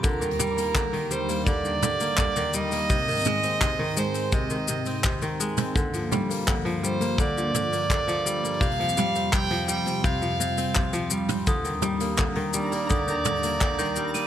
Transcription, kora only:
X:1
M:4/4
L:1/16
Q:1/4=84
K:Eb
V:1 name="Kora" clef=bass
D, E, G, B, D, E, G, B, D, E, D, B, D, E, G, B, | C, E, A, C C, E, A, C C, E, C, C C, E, A, C | D, F, G, B, D, F, G, B, D, F, D, B, D, F, G, B, | C, F, G, C C, F, G, C C, F, C, C C, F, G, C |
D, E, G, B, D, E, G, B, D, E, D, B, D, E, G, B, |]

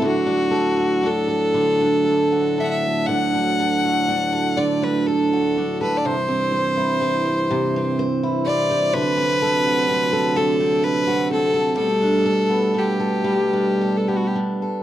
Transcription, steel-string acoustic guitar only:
X:1
M:3/4
L:1/16
Q:1/4=61
K:Dmix
V:1 name="Steel-string acoustic guitar"
D, D A F D A D, D A F D A | D, D A F D A D, D A F D A | C, C c E C c C, C c E C c | D, C A F C A D, C A F C A |
G, D A B, D A G, D A B, D A |]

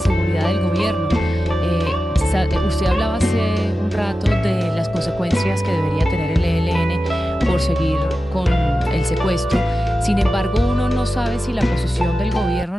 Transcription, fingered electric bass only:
X:1
M:12/8
L:1/8
Q:3/8=57
K:Ador
V:1 name="Fingered electric bass" clef=bass
F,,3 E,,3 D,,3 F,,3 | A,,3 G,,3 E,,3 ^C,,3 | B,,,3 A,,,3 G,,,3 B,,,3 |]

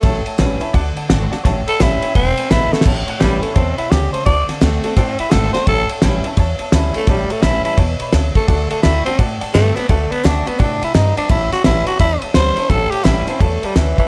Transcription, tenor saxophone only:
X:1
M:4/4
L:1/8
Q:"Swing" 1/4=170
K:Amix
V:1 name="Tenor saxophone"
A, z6 z | z A E2 =C2 E A, | z2 G, A, =C E G =c | d z A, A, =C E A =c |
A z6 A, | G, A, E E z3 A, | A, A, E =C z2 A, B, | A, B, D B, D E ^D =D |
E F E F E z =c2 | A G E =C A, G, E, E, |]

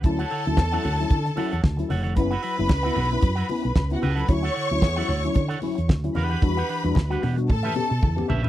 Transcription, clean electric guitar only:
X:1
M:4/4
L:1/16
Q:"Swing 16ths" 1/4=113
K:D
V:1 name="Clean electric guitar"
z [EAcf] [EAcf] z2 [EAcf] [EAcf] z3 [EAcf] [EAcf] z2 [EAcf] [EAcf] | z [EFBf] [EFBf] z2 [EFBf] [EFBf] z2 [EFBf] z4 [EFBf] [EFBf] | z [EAcf] [EAcf] z2 [EAcf] [EAcf] z2 [EAcf] z4 [DGBf] [DGBf] | z [DGBf] [DGBf] z2 [DGBf] [DGBf] z2 [CGBe] z4 [CGBe] [CGBe] |]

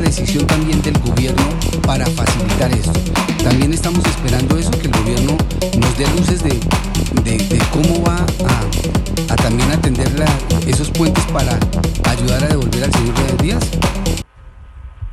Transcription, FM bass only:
X:1
M:4/4
L:1/16
Q:1/4=135
K:Em
V:1 name="FM bass" clef=bass
z E,,, z E,,, z2 E,,, E,,, z E,, z E,,, z2 E,,, D,,, | z E,,, z E,,, z2 E,,, E,,, z E,, z E,,, z2 E,,, E,,, | z E,,, z E,,, z2 E,,, E,,, z E,, z E,,, z2 E,,, D,,, | z E,,, z E,,, z2 E,,, E,,, z E,, z E,,, z2 E,,, D,,, |
z E,,, z E,,, z2 E,,, E,,, z E,, z E,,, z2 E,,, D,,, | z E,,, z E,,, z2 E,,, E,,, z E,, z E,,, z2 E,, E,,, | z E,,, z E,,, z2 E,,, E,,, z E,, z E,,, z2 E,,, D,,, | z E,,, z E,,, z2 E,,, E,,, z E,, z E,,, z2 E,,, D,,, |]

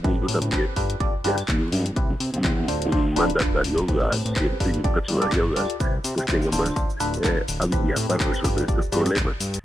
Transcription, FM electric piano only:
X:1
M:4/4
L:1/16
Q:"Swing 16ths" 1/4=125
K:Gmix
V:1 name="FM electric piano"
[A,,CGAB]4 [CGAB]2 [G,FGAB]2 [G,FGAd] z [G,FGAB] z4 z | [C,CEGB] z3 [D,CEGc]2 [D,DFAc]2 [D,DFAc] z [D,DFAB] z [D,DFAB]2 z2 | [A,,CGAB]4 [CGAB]2 [G,FGAB]2 [G,FGAd] z2 [G,FGAd] z2 [FGAd]2 | [C,CEGB] z3 [D,CEGc]2 [D,DFAc]2 [D,DFAc] z [D,DFAB] z [D,DFAB]2 z2 |
[A,,CGAB]4 [CGAB]2 [G,FGAB]2 [G,FGAd] z [G,FGAB] z4 z |]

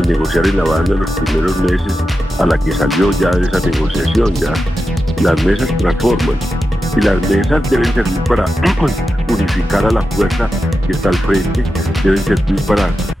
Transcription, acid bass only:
X:1
M:4/4
L:1/16
Q:1/4=146
K:Em
V:1 name="Acid bass" clef=bass
z16 | z16 | E, E, E, D, B, E, G, E, =F, E, D, E, B, F, F, E, | E, E, E, D, B, E, G, E, =F, E, D, E, B, F, F, E, |
E, E, E, D, B, E, G, E, =F, E, D, E, B, F, F, E, | z E, E, D, B, E, G, E, =F, E, E, E, G, E, E, D, | E, E, E, D, B, E, G, E, =F, E, D, E, B, F, F, E, | E, E, E, D, B, E, G, E, =F, E, D, E, B, F, F, E, |]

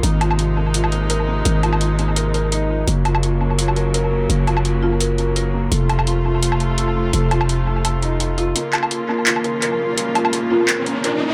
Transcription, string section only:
X:1
M:4/4
L:1/8
Q:"Swing 16ths" 1/4=169
K:Bbm
V:1 name="String section" clef=bass
[C,A,E]8- | [C,A,E]8 | [D,G,B,]8- | [D,G,B,]8 |
[C,=A,F]8- | [C,=A,F]8 | [D,B,F]8- | [D,B,F]8 |]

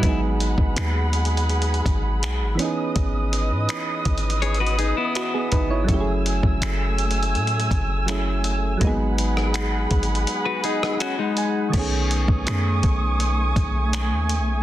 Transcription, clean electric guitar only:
X:1
M:4/4
L:1/16
Q:1/4=82
K:Bmix
V:1 name="Clean electric guitar"
[B,E] z12 z3 | z8 [Gc] [FB] [DG] [B,E]4- [B,E] | z16 | z8 z [FB] [DG]2 [CF] [G,D]3 |
z16 |]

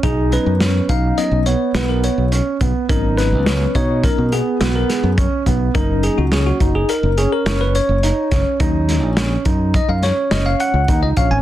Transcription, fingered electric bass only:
X:1
M:5/4
L:1/16
Q:1/4=105
K:Blyd
V:1 name="Fingered electric bass" clef=bass
B,,,3 F,,3 B,,,2 z B,,,2 z B,,,3 B,,,2 z B,,, z | G,,,3 C,,3 B,,3 B,,2 z B,,,2 z F,,2 z B,,,2 | F,,,3 C,,3 F,,,2 z F,,,2 z F,,,3 F,,,2 z F,,, z | D,,3 A,,,3 F,,3 F,,2 z F,,,2 z C,, D,, C,, A,,, G,,, |]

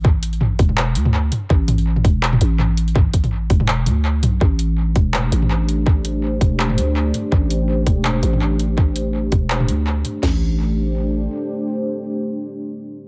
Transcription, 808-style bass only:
X:1
M:4/4
L:1/8
Q:"Swing 16ths" 1/4=165
K:Am
V:1 name="808-style bass" clef=bass
A,,,3 E,,,2 D,,2 z | A,,,3 E,,,2 A,,,3- | A,,,3 E,,,2 D,,2 B,,, | A,,,3 E,,,2 A,,,3- |
A,,,3 E,,,2 D,,2 z | A,,,3 E,,,2 A,,,3- | A,,,3 E,,,2 D,,2 z | A,,,6 z2 |
z8 |]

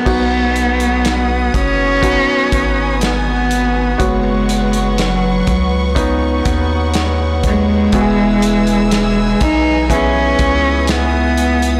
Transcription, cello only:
X:1
M:4/4
L:1/8
Q:1/4=61
K:B
V:1 name="Cello"
B,3 C3 B,2 | G,2 F,2 z3 G,- | G,3 D C2 B,2 |]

